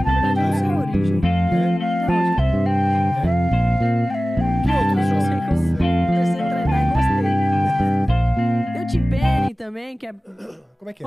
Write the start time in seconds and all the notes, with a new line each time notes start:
Already playing: C4
0.05 C2 C3 A5
0.09 A4
0.23 G2 C5
0.36 E4 G5
0.53 A5
0.58 G5
0.65 D3
0.70 F5
0.75 G5
0.93 G2 E3
1.23 F2 F3 A3 C4 F4 A4 F5
1.52 F3 C4
1.80 A3 F5
2.08 F3 F4 A5
2.37 C2 C3 C5 E5
2.53 G2
2.66 C4 G5
2.95 D3
3.23 F2 C3 F5
3.51 A#1 A#2 C5
3.80 A#2 C4
4.10 A2 G5
4.14 E5
4.37 A#1 A#2 G5
4.64 C2 C3 G3 E4 G4 A5
4.69 C5
4.80 G2
4.95 E4 G5
5.24 G3
5.51 E2
5.80 F2 F3 A3 C4 F4 F5
5.84 A4
6.08 F3 C4
6.39 A3 F5
6.65 D2 F4 A5
6.72 G5
6.95 C2 C3 G3 E4 A5
6.99 G4, muted clean electric guitar stroke
7.10 G2
7.23 E4 G5
7.52 D3
7.80 G2 C3
8.08 A#1 A#2 C5 F5
8.37 A#2 C4
8.67 A2
8.93 A#1 A#2
9.22 C2 C3 C5 G5
9.37 G2